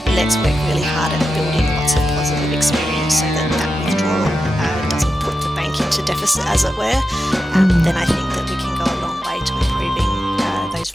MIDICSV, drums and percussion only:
0, 0, Header, 1, 2, 480
1, 0, Start_track
1, 0, Tempo, 763359
1, 1234, Time_signature, 4, 2, 24, 8
1, 6813, End_track
2, 0, Start_track
2, 0, Title_t, "Drums"
2, 42, Note_on_c, 9, 36, 92
2, 105, Note_off_c, 9, 36, 0
2, 278, Note_on_c, 9, 46, 55
2, 279, Note_on_c, 9, 36, 94
2, 341, Note_off_c, 9, 46, 0
2, 342, Note_off_c, 9, 36, 0
2, 755, Note_on_c, 9, 46, 53
2, 760, Note_on_c, 9, 38, 96
2, 818, Note_off_c, 9, 46, 0
2, 822, Note_off_c, 9, 38, 0
2, 998, Note_on_c, 9, 36, 106
2, 1060, Note_off_c, 9, 36, 0
2, 1236, Note_on_c, 9, 36, 107
2, 1237, Note_on_c, 9, 46, 55
2, 1299, Note_off_c, 9, 36, 0
2, 1300, Note_off_c, 9, 46, 0
2, 1483, Note_on_c, 9, 38, 30
2, 1545, Note_off_c, 9, 38, 0
2, 1716, Note_on_c, 9, 46, 54
2, 1721, Note_on_c, 9, 38, 92
2, 1779, Note_off_c, 9, 46, 0
2, 1783, Note_off_c, 9, 38, 0
2, 2205, Note_on_c, 9, 38, 61
2, 2267, Note_off_c, 9, 38, 0
2, 2437, Note_on_c, 9, 48, 77
2, 2500, Note_off_c, 9, 48, 0
2, 2680, Note_on_c, 9, 47, 80
2, 2743, Note_off_c, 9, 47, 0
2, 2799, Note_on_c, 9, 45, 77
2, 2862, Note_off_c, 9, 45, 0
2, 2918, Note_on_c, 9, 43, 88
2, 2981, Note_off_c, 9, 43, 0
2, 3037, Note_on_c, 9, 43, 78
2, 3100, Note_off_c, 9, 43, 0
2, 3156, Note_on_c, 9, 36, 104
2, 3158, Note_on_c, 9, 42, 69
2, 3219, Note_off_c, 9, 36, 0
2, 3221, Note_off_c, 9, 42, 0
2, 3286, Note_on_c, 9, 38, 28
2, 3348, Note_off_c, 9, 38, 0
2, 3402, Note_on_c, 9, 42, 44
2, 3465, Note_off_c, 9, 42, 0
2, 3641, Note_on_c, 9, 42, 65
2, 3646, Note_on_c, 9, 38, 85
2, 3704, Note_off_c, 9, 42, 0
2, 3709, Note_off_c, 9, 38, 0
2, 3883, Note_on_c, 9, 42, 54
2, 3946, Note_off_c, 9, 42, 0
2, 4117, Note_on_c, 9, 36, 103
2, 4117, Note_on_c, 9, 42, 74
2, 4179, Note_off_c, 9, 42, 0
2, 4180, Note_off_c, 9, 36, 0
2, 4358, Note_on_c, 9, 36, 78
2, 4360, Note_on_c, 9, 42, 55
2, 4421, Note_off_c, 9, 36, 0
2, 4423, Note_off_c, 9, 42, 0
2, 4604, Note_on_c, 9, 42, 65
2, 4609, Note_on_c, 9, 38, 92
2, 4667, Note_off_c, 9, 42, 0
2, 4672, Note_off_c, 9, 38, 0
2, 4841, Note_on_c, 9, 36, 94
2, 4848, Note_on_c, 9, 42, 51
2, 4904, Note_off_c, 9, 36, 0
2, 4911, Note_off_c, 9, 42, 0
2, 5083, Note_on_c, 9, 42, 75
2, 5146, Note_off_c, 9, 42, 0
2, 5211, Note_on_c, 9, 38, 26
2, 5274, Note_off_c, 9, 38, 0
2, 5326, Note_on_c, 9, 42, 52
2, 5389, Note_off_c, 9, 42, 0
2, 5567, Note_on_c, 9, 42, 71
2, 5571, Note_on_c, 9, 38, 89
2, 5630, Note_off_c, 9, 42, 0
2, 5634, Note_off_c, 9, 38, 0
2, 5810, Note_on_c, 9, 42, 53
2, 5873, Note_off_c, 9, 42, 0
2, 6043, Note_on_c, 9, 36, 97
2, 6050, Note_on_c, 9, 42, 86
2, 6106, Note_off_c, 9, 36, 0
2, 6113, Note_off_c, 9, 42, 0
2, 6283, Note_on_c, 9, 36, 76
2, 6287, Note_on_c, 9, 42, 58
2, 6346, Note_off_c, 9, 36, 0
2, 6350, Note_off_c, 9, 42, 0
2, 6528, Note_on_c, 9, 42, 77
2, 6532, Note_on_c, 9, 38, 87
2, 6591, Note_off_c, 9, 42, 0
2, 6595, Note_off_c, 9, 38, 0
2, 6766, Note_on_c, 9, 42, 55
2, 6813, Note_off_c, 9, 42, 0
2, 6813, End_track
0, 0, End_of_file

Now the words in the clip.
Let's work really hard at building lots of positive experience so that that withdrawal uh, doesn't put the bank into deficit, as it were. Um, Then I think that we can go a long way to improving uh, those